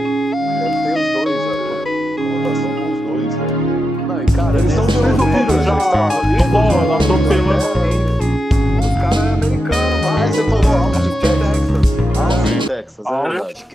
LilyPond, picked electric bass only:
\new Staff \with { instrumentName = "Picked electric bass" } { \clef bass \time 7/8 \key gis \dorian \tempo 4 = 99 r2. r8 | r2. r8 | gis,,8. fis,,8. fis,,16 r16 dis,8 r16 gis,16 r16 gis,,16 | ais,,8 eis,16 r16 cis,8. cis,16 r16 ais,,8. ais,,16 r16 |
gis,,8. fis,,8. fis,,16 r16 dis,8 r16 gis,16 r16 gis,,16 | ais,,8 eis,16 r16 cis,8. cis,16 r16 ais,,8. ais,16 r16 | }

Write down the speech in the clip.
Deve ter os dois, a conotação com os dois, né? Não, e cara, Eles são de onde? Vocês ouviram já? Estados Unidos? Eu vou atropelando. O quê? Os caras é americano, mano. Ah, é, você falou Austin, Texas. Texas. Austin, Texas, é verdade.